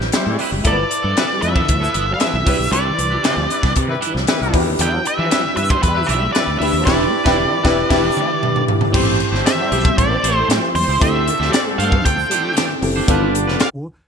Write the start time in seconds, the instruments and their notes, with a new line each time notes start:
Already playing: fm electric piano B3 C4 E4 G4 B4
0.00 muted clean electric guitar stroke, snare
0.12 horn section G3 E4 C5, snare, closed hi-hat
0.26 fretless electric bass A2, muted clean electric guitar stroke
0.39 clean electric guitar G3 C4 E4 B4, open hi-hat
0.52 fretless electric bass F#1, muted clean electric guitar stroke
0.64 fretless electric bass G1, clean electric guitar F3 B3 E4 A4, fm electric piano E4 F4 A4 A#4, lead electric guitar D5, kick, closed hi-hat
0.72 fm electric piano B4
0.78 muted clean electric guitar stroke
0.91 muted clean electric guitar stroke, closed hi-hat
1.03 fretless electric bass G2, clean electric guitar F3 B3 E4 A4
1.16 clean electric guitar F3 B3 E4 A4, horn section F3 E4 B4, snare, closed hi-hat
1.29 muted clean electric guitar stroke
1.41 fretless electric bass F2, horn section F3 E4 B4, lead electric guitar E5, muted clean electric guitar stroke, closed hi-hat
1.55 clean electric guitar F3 B3 E4 A4, kick
1.68 fretless electric bass D2, kick, closed hi-hat
1.80 horn section F3 E4 B4, clean electric guitar F3 B3 E4 A4
1.94 fretless electric bass G1, clean electric guitar F3 B3 E4 B4, closed hi-hat
2.07 muted clean electric guitar stroke
2.14 lead electric guitar F5
2.19 horn section F3 E4 B4, lead electric guitar E5, snare, closed hi-hat
2.33 fretless electric bass B1, muted clean electric guitar stroke
2.46 fretless electric bass C2, clean electric guitar G3 D4 E4 B4, fm electric piano D4 E4 G4 B4, kick, open hi-hat
2.59 fretless electric bass B1, muted clean electric guitar stroke
2.72 fretless electric bass C2, clean electric guitar G3 D4 E4 B4, lead electric guitar D5, closed hi-hat
2.85 muted clean electric guitar stroke
2.98 fretless electric bass C2, muted clean electric guitar stroke, closed hi-hat
3.10 clean electric guitar G3 D4 E4 B4
3.23 clean electric guitar G3 D4 E4 C5, horn section G3 E4 B4, snare, closed hi-hat
3.37 fretless electric bass D2, muted clean electric guitar stroke
3.49 horn section G3 E4 B4, muted clean electric guitar stroke, closed hi-hat
3.62 fretless electric bass C2, clean electric guitar G3 D4 E4 B4, kick, snare
3.75 fretless electric bass C3, muted clean electric guitar stroke, kick, closed hi-hat
3.87 horn section G3 E4 B4, muted clean electric guitar stroke
4.01 clean electric guitar G3 D4 E4 B4, closed hi-hat
4.14 fretless electric bass C2, muted clean electric guitar stroke, snare
4.27 horn section G3 E4 B4, muted clean electric guitar stroke, snare, closed hi-hat
4.40 fretless electric bass C2, muted clean electric guitar stroke
4.53 fretless electric bass E2, fm electric piano D4 E4 F#4 B4, kick, open hi-hat
4.60 fm electric piano G4
4.66 fretless electric bass D#2, muted clean electric guitar stroke
4.79 fretless electric bass E2, clean electric guitar G3 D4 E4 B4, lead electric guitar G5, closed hi-hat
4.92 muted clean electric guitar stroke
5.05 lead electric guitar E5, muted clean electric guitar stroke, closed hi-hat
5.17 fretless electric bass E3, clean electric guitar G3 D4 E4 B4
5.30 clean electric guitar G3 D4 E4 B4, horn section G3 E4 B4, snare, closed hi-hat
5.44 muted clean electric guitar stroke
5.56 fretless electric bass G2, horn section G3 E4 B4, lead electric guitar E5, muted clean electric guitar stroke, closed hi-hat
5.69 clean electric guitar G3 D4 E4 B4, lead electric guitar C5, kick
5.82 fretless electric bass E2, lead electric guitar B4, muted clean electric guitar stroke, kick, closed hi-hat
5.95 horn section G3 E4 B4, clean electric guitar G3 D4 E4 B4
6.07 fretless electric bass B1, clean electric guitar G3 D4 E4 D5, lead electric guitar E5, closed hi-hat
6.21 muted clean electric guitar stroke
6.33 horn section G3 E4 B4, lead electric guitar D5, snare, closed hi-hat
6.46 fretless electric bass D2, muted clean electric guitar stroke
6.59 fretless electric bass D2, clean electric guitar G3 D4 E4 B4, fm electric piano D4 E4 G4 B4, lead electric guitar E5, open hi-hat
6.73 fretless electric bass D#2, muted clean electric guitar stroke
6.85 fretless electric bass E1, clean electric guitar G3 D4 E4 B4, horn section G3 E4 B4, fm electric piano D4 E4 G4 B4, lead electric guitar D5, kick, snare, crash
7.24 fretless electric bass E1, horn section G3 E4 B4, clean electric guitar G3 D4 E4 B4, fm electric piano D4 E4 G4 B4, kick, snare
7.63 fretless electric bass E1, horn section G3 E4 B4, clean electric guitar G3 D4 E4 B4, fm electric piano D4 E4 G4 B4, kick, snare
7.89 fretless electric bass E1, clean electric guitar G3 D4 E4 B4, horn section G3 E4 B4, fm electric piano D4 E4 G4 B4, kick, snare, crash
8.17 mid tom
8.43 mid tom
8.56 mid tom
8.68 floor tom
8.81 floor tom
8.92 fretless electric bass A1, clean electric guitar A3 E4 G4 C5, horn section A3 G4 C5, fm electric piano C4 E4 G4 C5, kick, crash
9.20 muted clean electric guitar stroke, closed hi-hat
9.32 fretless electric bass G1, clean electric guitar A3 E4 G4 C5, snare
9.46 lead electric guitar E5, snare, closed hi-hat
9.58 muted clean electric guitar stroke
9.71 fretless electric bass B1, clean electric guitar A3 E4 G4 C5, closed hi-hat
9.85 muted clean electric guitar stroke, kick
9.97 fretless electric bass A1, lead electric guitar D5, muted clean electric guitar stroke, kick, closed hi-hat
10.10 muted clean electric guitar stroke
10.23 fretless electric bass A1, clean electric guitar A3 E4 G4 C5, closed hi-hat
10.36 clean electric guitar A3 E4 G4 C5
10.48 fretless electric bass A2, clean electric guitar A3 E4 G4 C5, snare, closed hi-hat
10.63 muted clean electric guitar stroke
10.75 fretless electric bass E2, lead electric guitar C5, muted clean electric guitar stroke, open hi-hat
10.88 fretless electric bass C#2, clean electric guitar A3 E4 G4 C5
11.00 fretless electric bass D2, horn section D3 C4 A4, clean electric guitar A3 D4 G4 C5, fm electric piano C4 E4 G4 A4, lead electric guitar E5, kick, closed hi-hat
11.27 muted clean electric guitar stroke, closed hi-hat
11.40 fretless electric bass D2, clean electric guitar A3 D4 G4 C5, snare
11.53 lead electric guitar D5, snare, closed hi-hat
11.65 muted clean electric guitar stroke
11.78 fretless electric bass G2, clean electric guitar A3 D4 G4 C5, lead electric guitar F5, closed hi-hat
11.91 muted clean electric guitar stroke, kick
12.04 fretless electric bass D2, lead electric guitar G5, muted clean electric guitar stroke, kick, closed hi-hat
12.17 muted clean electric guitar stroke
12.30 clean electric guitar A3 D4 G4 C5, closed hi-hat
12.44 clean electric guitar A3 D4 G4 C5
12.56 clean electric guitar A3 D4 G4 D5, snare, closed hi-hat
12.70 muted clean electric guitar stroke
12.81 fretless electric bass F#1, fm electric piano C4 E4 G4 A4, muted clean electric guitar stroke, open hi-hat
12.96 clean electric guitar A3 D4 G4 C5
13.07 fretless electric bass G1, clean electric guitar G3 D4 F4 B4, fm electric piano B3 D4 F4 A4, horn section B3 G4 D5, kick, closed hi-hat
13.34 muted clean electric guitar stroke, closed hi-hat
13.46 fretless electric bass F1, clean electric guitar G3 D4 F4 B4, snare
13.60 lead electric guitar F5, snare, closed hi-hat